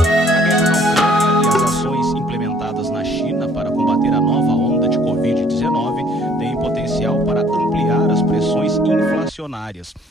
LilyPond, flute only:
\new Staff \with { instrumentName = "Flute" } { \time 4/4 \key ees \phrygian \tempo 4 = 129 bes'''8 gis'''8. ges'''8 ges'''16 ees'''4 des'''4 | bes''8 aes''8. ges''8 ges''16 fes''8. ees''16 des''8 ees''8 | bes''8 aes''8. ges''8 ges''16 ees''4 des''4 | bes''8 gis''8. ges''8 ges''16 e''8. ees''16 des''8 ees''8 |
bes''8 gis''8. ges''8 ges''16 ees''4 des''4 | }